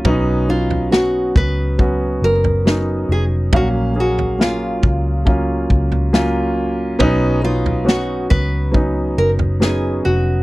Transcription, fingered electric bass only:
\new Staff \with { instrumentName = "Fingered electric bass" } { \clef bass \time 4/4 \key b \lydian \tempo 4 = 69 b,,4. cis,4 fis,,4 eis,,8 | ais,,4. cis,4 cis,4. | b,,4. cis,4 fis,,4 eis,,8 | }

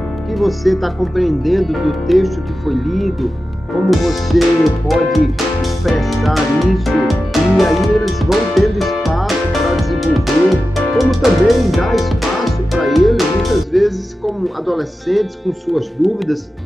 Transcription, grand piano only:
\new Staff \with { instrumentName = "Grand piano" } { \time 4/4 \key f \major \tempo 4 = 123 << { r1 | r1 | r1 | r2 r8 d''8 g''8 a''8 |
r1 | r2. f''4 | r1 | } \\ { <f a d' a'>2.~ <f a d' a'>8 <f c' d' bes'>8~ | <f c' d' bes'>2.~ <f c' d' bes'>8 <f c' d' bes'>8 | <c' f' a'>8 r8 <c' f' a'>8 r8 <c' f' c''>8 r8 <c' f' a'>8 r8 | <bes d' g' a' d''>8 r8 <bes d' g' a' d''>8 r8 <bes d' g' a' c''>8 r8 <bes d' g' a' e''>8 <f' a' d''>8~ |
<f' a' d''>8 r8 <f' a' d''>8 r8 <f' a' d''>8 r8 <f' a' c''>8 <c' d' f' bes' d''>8~ | <c' d' f' bes' d''>8 r8 <c' d' f' bes' d''>8 r8 <c' d' f' bes' d''>8 r8 <c' d' f' bes' d''>8 r8 | <c' f' a'>8 r8 <c' f' a'>8 r8 <c' f' c''>8 r8 <c' f' a'>8 r8 | } >> }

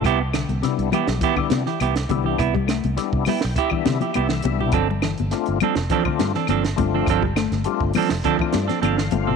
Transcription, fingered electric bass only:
\new Staff \with { instrumentName = "Fingered electric bass" } { \clef bass \time 4/4 \key g \mixolydian \tempo 4 = 102 c,8. c,16 r16 c,16 r16 b,,16 r8 c16 r16 c,8 c,8 | c,8. c,16 r16 c,16 r16 b,,16 r8 c16 r16 c,8 c,8 | g,,8. g,,16 r16 g,,16 r16 f,,16 r8 g,16 r16 g,,8 g,,8 | g,,8. g,,16 r16 g,,16 r16 f,,16 r8 g,16 r16 g,,8 g,,8 | }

